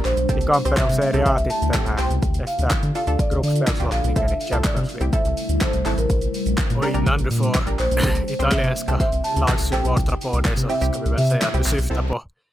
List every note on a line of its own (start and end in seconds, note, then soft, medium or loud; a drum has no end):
0.00 0.25 G3 medium
0.00 0.27 A#3 medium
0.00 0.14 D4 medium
0.00 0.27 D4 medium
0.00 0.14 G4 medium
0.00 0.14 A#4 medium
0.05 0.14 A#1 medium
0.05 0.80 C5 loud
0.05 clap medium
0.05 open hi-hat medium
0.05 shaker medium
0.17 0.26 B1 medium
0.17 closed hi-hat soft
0.17 shaker medium
0.29 0.47 C2 loud
0.29 2.21 C3 medium
0.29 2.21 A3 medium
0.29 0.50 C4 medium
0.29 2.21 E4 medium
0.29 2.21 G4 medium
0.29 0.50 G4 medium
0.29 0.50 A4 medium
0.29 kick loud
0.29 closed hi-hat medium
0.29 shaker medium
0.41 closed hi-hat medium
0.41 shaker medium
0.54 open hi-hat medium
0.54 shaker medium
0.65 0.74 C2 loud
0.65 0.93 C4 medium
0.65 0.94 G4 medium
0.65 0.94 C5 medium
0.65 closed hi-hat medium
0.65 shaker medium
0.77 0.82 C3 soft
0.77 1.25 E5 loud
0.77 kick loud
0.77 snare loud
0.77 clap loud
0.77 closed hi-hat medium
0.77 shaker medium
0.89 0.98 C3 loud
0.89 closed hi-hat medium
0.89 shaker medium
1.02 open hi-hat medium
1.02 shaker soft
1.14 1.23 C2 medium
1.14 1.21 C4 medium
1.14 1.21 G4 medium
1.14 1.21 A4 medium
1.14 closed hi-hat soft
1.14 shaker medium
1.25 1.54 C4 medium
1.25 1.54 G4 medium
1.25 1.54 A4 medium
1.25 1.37 E5 loud
1.25 kick loud
1.25 closed hi-hat medium
1.25 shaker medium
1.38 1.47 C2 medium
1.38 closed hi-hat medium
1.38 shaker medium
1.50 1.95 A5 loud
1.50 open hi-hat medium
1.50 shaker medium
1.62 1.71 D2 medium
1.62 closed hi-hat medium
1.62 shaker medium
1.74 1.88 C4 medium
1.74 1.88 G4 medium
1.74 1.88 A4 loud
1.74 kick loud
1.74 snare medium
1.74 clap loud
1.74 closed hi-hat medium
1.74 shaker medium
1.86 1.95 C2 loud
1.86 closed hi-hat medium
1.86 shaker medium
1.98 2.07 C2 medium
1.98 2.22 C4 medium
1.98 2.23 G4 medium
1.98 2.23 C5 medium
1.98 2.48 G5 loud
1.98 clap medium
1.98 open hi-hat medium
1.98 shaker medium
2.10 2.19 C#2 medium
2.10 closed hi-hat soft
2.10 shaker medium
2.23 2.41 D2 loud
2.23 4.14 D3 medium
2.23 4.14 D4 medium
2.23 4.14 F4 medium
2.23 4.14 A4 medium
2.23 kick loud
2.23 closed hi-hat medium
2.23 shaker medium
2.34 closed hi-hat medium
2.34 shaker medium
2.47 2.94 F5 loud
2.47 open hi-hat medium
2.47 shaker medium
2.59 2.68 D2 loud
2.59 closed hi-hat medium
2.59 shaker medium
2.70 2.76 D3 soft
2.70 kick loud
2.70 snare loud
2.70 clap loud
2.70 closed hi-hat medium
2.70 shaker medium
2.83 2.92 D3 loud
2.83 closed hi-hat medium
2.83 shaker medium
2.95 3.02 D4 medium
2.95 3.02 F4 medium
2.95 3.02 A4 medium
2.95 3.20 F5 loud
2.95 open hi-hat medium
2.95 shaker medium
3.07 3.16 D2 medium
3.07 3.50 D4 medium
3.07 3.50 F4 medium
3.07 3.50 A4 medium
3.07 closed hi-hat soft
3.07 shaker medium
3.19 3.43 D5 loud
3.19 kick loud
3.19 closed hi-hat medium
3.19 shaker medium
3.31 3.40 D2 loud
3.31 closed hi-hat medium
3.31 shaker medium
3.43 3.61 D3 loud
3.43 3.94 D5 medium
3.43 open hi-hat medium
3.43 shaker medium
3.56 closed hi-hat medium
3.56 shaker medium
3.67 kick loud
3.67 snare medium
3.67 clap loud
3.67 closed hi-hat medium
3.67 shaker medium
3.80 3.89 D2 medium
3.80 4.01 D4 medium
3.80 4.01 F4 medium
3.80 4.01 G4 medium
3.80 closed hi-hat medium
3.80 shaker medium
3.92 4.01 A#1 medium
3.92 4.17 F5 medium
3.92 clap medium
3.92 open hi-hat medium
3.92 shaker medium
4.04 4.13 B1 loud
4.04 closed hi-hat medium
4.04 shaker medium
4.16 4.34 C2 loud
4.16 6.08 C3 medium
4.16 7.99 G3 medium
4.16 6.08 A3 medium
4.16 4.37 C4 medium
4.16 6.08 E4 medium
4.16 4.37 E4 medium
4.16 4.38 A4 medium
4.16 4.66 E5 loud
4.16 kick loud
4.16 closed hi-hat medium
4.16 shaker medium
4.28 closed hi-hat medium
4.28 shaker medium
4.41 open hi-hat medium
4.41 shaker medium
4.52 4.61 C2 medium
4.52 4.81 C4 medium
4.52 4.81 E4 medium
4.52 4.81 A4 medium
4.52 closed hi-hat medium
4.52 shaker medium
4.64 4.69 C3 medium
4.64 5.14 D5 medium
4.64 kick loud
4.64 snare medium
4.64 clap loud
4.64 closed hi-hat medium
4.64 shaker medium
4.76 4.85 C3 loud
4.76 closed hi-hat medium
4.76 shaker medium
4.89 open hi-hat medium
4.89 shaker medium
5.01 5.10 C2 loud
5.01 5.08 C4 medium
5.01 5.08 E4 medium
5.01 5.08 G4 medium
5.01 closed hi-hat soft
5.01 shaker medium
5.13 5.41 C4 medium
5.13 5.41 E4 medium
5.13 5.41 A4 medium
5.13 5.58 E5 loud
5.13 kick loud
5.13 closed hi-hat medium
5.13 shaker medium
5.25 5.34 C2 loud
5.25 closed hi-hat medium
5.25 shaker medium
5.37 open hi-hat medium
5.37 shaker medium
5.49 5.58 D2 loud
5.49 closed hi-hat medium
5.49 shaker medium
5.61 5.75 C4 medium
5.61 5.75 E4 medium
5.61 5.76 A4 loud
5.61 5.89 C5 medium
5.61 kick loud
5.61 snare loud
5.61 clap loud
5.61 closed hi-hat medium
5.61 shaker medium
5.73 5.82 C2 medium
5.73 closed hi-hat medium
5.73 shaker medium
5.85 5.94 G#1 medium
5.85 6.10 C4 medium
5.85 6.10 E4 medium
5.85 6.10 A4 medium
5.85 clap medium
5.85 open hi-hat medium
5.85 shaker medium
5.91 5.98 C5 medium
5.97 6.06 A1 loud
5.97 6.66 A#4 medium
5.97 closed hi-hat medium
5.97 shaker medium
6.10 6.28 A#1 loud
6.10 8.01 A#3 medium
6.10 8.01 D4 medium
6.10 kick loud
6.10 closed hi-hat medium
6.10 shaker medium
6.21 closed hi-hat medium
6.21 shaker medium
6.34 open hi-hat medium
6.34 shaker medium
6.46 6.55 A#1 medium
6.46 closed hi-hat medium
6.46 shaker medium
6.58 6.63 A#2 soft
6.58 kick loud
6.58 snare loud
6.58 clap loud
6.58 closed hi-hat medium
6.58 shaker medium
6.70 6.79 A#2 loud
6.70 closed hi-hat medium
6.70 shaker medium
6.82 6.89 D4 medium
6.82 6.89 G4 medium
6.82 6.90 A#4 loud
6.82 open hi-hat medium
6.82 shaker medium
6.94 7.03 A#1 medium
6.94 7.37 D4 medium
6.94 7.37 G4 medium
6.94 7.37 A#4 medium
6.94 closed hi-hat soft
6.94 shaker medium
7.06 kick loud
7.06 closed hi-hat medium
7.06 shaker medium
7.19 7.28 A#1 loud
7.19 closed hi-hat medium
7.19 shaker medium
7.31 7.49 A#2 loud
7.31 open hi-hat medium
7.31 shaker medium
7.43 closed hi-hat medium
7.43 shaker medium
7.55 kick loud
7.55 snare medium
7.55 clap loud
7.55 closed hi-hat medium
7.55 shaker medium
7.67 7.76 A#1 medium
7.67 7.88 D4 medium
7.67 7.88 G4 medium
7.67 7.88 A#4 medium
7.67 closed hi-hat medium
7.67 shaker medium
7.79 7.88 A#1 medium
7.79 8.24 C5 loud
7.79 clap medium
7.79 open hi-hat medium
7.79 shaker medium
7.91 8.00 B1 medium
7.91 closed hi-hat medium
7.91 shaker medium
8.03 8.21 C2 loud
8.03 9.95 C3 medium
8.03 8.24 C4 medium
8.03 11.86 C4 medium
8.03 11.86 E4 medium
8.03 11.86 G4 medium
8.03 8.24 G4 medium
8.03 8.25 A4 medium
8.03 kick loud
8.03 closed hi-hat medium
8.03 shaker medium
8.15 closed hi-hat medium
8.15 shaker medium
8.28 open hi-hat medium
8.28 shaker medium
8.39 8.49 C2 loud
8.39 8.68 C4 medium
8.39 8.68 G4 medium
8.39 8.68 C5 medium
8.39 closed hi-hat medium
8.39 shaker medium
8.52 8.57 C3 medium
8.52 8.99 E5 loud
8.52 kick loud
8.52 snare medium
8.52 clap loud
8.52 closed hi-hat medium
8.52 shaker medium
8.64 8.73 C3 loud
8.64 closed hi-hat medium
8.64 shaker medium
8.76 open hi-hat medium
8.76 shaker medium
8.88 8.97 C2 medium
8.88 8.95 C4 medium
8.88 8.95 G4 medium
8.88 8.95 A4 medium
8.88 closed hi-hat soft
8.88 shaker medium
9.00 9.28 C4 medium
9.00 9.28 G4 medium
9.00 9.29 C5 medium
9.00 9.25 E5 loud
9.00 kick loud
9.00 closed hi-hat medium
9.00 shaker medium
9.12 9.21 C2 loud
9.12 closed hi-hat soft
9.12 shaker medium
9.24 9.74 A5 loud
9.24 open hi-hat medium
9.24 shaker medium
9.36 9.45 D2 medium
9.36 closed hi-hat medium
9.36 shaker medium
9.48 9.62 C4 medium
9.48 9.63 G4 medium
9.48 9.63 A4 loud
9.48 kick loud
9.48 snare medium
9.48 clap loud
9.48 closed hi-hat medium
9.48 shaker medium
9.60 9.69 C2 loud
9.60 closed hi-hat medium
9.60 shaker medium
9.72 9.81 A#1 loud
9.72 9.97 C4 medium
9.72 9.97 G4 medium
9.72 9.97 A4 medium
9.72 10.72 G5 loud
9.72 clap medium
9.72 open hi-hat medium
9.72 shaker medium
9.85 9.94 B1 loud
9.85 closed hi-hat medium
9.85 shaker medium
9.97 10.15 C2 loud
9.97 11.88 C3 medium
9.97 kick loud
9.97 closed hi-hat medium
9.97 shaker medium
10.09 closed hi-hat medium
10.09 shaker medium
10.21 open hi-hat medium
10.21 shaker medium
10.33 10.42 C2 loud
10.33 closed hi-hat medium
10.33 shaker medium
10.45 10.50 C3 medium
10.45 kick loud
10.45 snare loud
10.45 clap loud
10.45 closed hi-hat medium
10.45 shaker medium
10.57 10.66 C3 loud
10.57 closed hi-hat medium
10.57 shaker medium
10.69 10.76 C4 medium
10.69 10.76 E4 medium
10.69 10.77 G4 medium
10.69 11.16 E5 medium
10.69 open hi-hat medium
10.69 shaker medium
10.81 10.90 C2 medium
10.81 11.24 C4 medium
10.81 11.24 E4 medium
10.81 11.24 G4 medium
10.81 closed hi-hat soft
10.81 shaker medium
10.94 closed hi-hat medium
10.94 shaker medium
11.06 11.15 C2 loud
11.06 closed hi-hat medium
11.06 shaker soft
11.18 11.36 C3 loud
11.18 11.63 E5 medium
11.18 open hi-hat medium
11.18 shaker medium
11.30 closed hi-hat medium
11.30 shaker medium
11.42 snare loud
11.42 clap loud
11.42 closed hi-hat medium
11.42 shaker medium
11.54 11.63 C2 medium
11.54 11.75 C4 medium
11.54 11.75 E4 medium
11.54 11.75 G4 medium
11.54 closed hi-hat medium
11.54 shaker medium
11.66 11.75 A#1 medium
11.66 clap medium
11.66 open hi-hat medium
11.66 shaker medium
11.78 11.87 B1 loud
11.78 closed hi-hat medium
11.78 shaker medium
11.90 12.13 C2 medium
11.90 12.13 C4 medium
11.90 12.13 E4 medium
11.90 12.13 A4 medium
11.90 downlifter medium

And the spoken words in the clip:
i kampen om Serie A-titeln här efter gruppspelslottningen i Champions League. Och innan du får italienska lagsupportrar på dig så ska vi väl säga att du syftar på